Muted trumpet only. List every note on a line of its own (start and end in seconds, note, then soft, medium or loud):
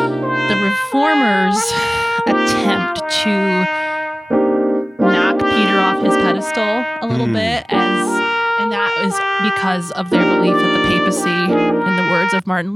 0.24 0.94 C5 loud
0.93 1.57 G#4 loud
1.56 1.63 A4 medium
1.61 2.29 A#4 medium
2.29 2.65 G4 loud
2.63 2.99 F4 medium
2.98 4.33 D#4 medium
5.03 5.38 F4 loud
5.36 6.04 G4 loud
6.05 6.39 G4 loud
6.38 7.06 D#4 medium
7.74 8.09 G4 loud
8.08 8.75 A#4 loud
8.76 9.12 A#4 medium
9.11 9.78 G4 medium
10.13 10.44 A#4 loud
10.47 11.19 D5 loud
11.18 11.53 G4 medium
11.51 11.75 G#4 medium
11.73 12.40 A#4 medium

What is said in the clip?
the reformers' attempt to knock Peter off his pedestal a little hmm. bit as and that is because of their belief that the papacy in the words of Martin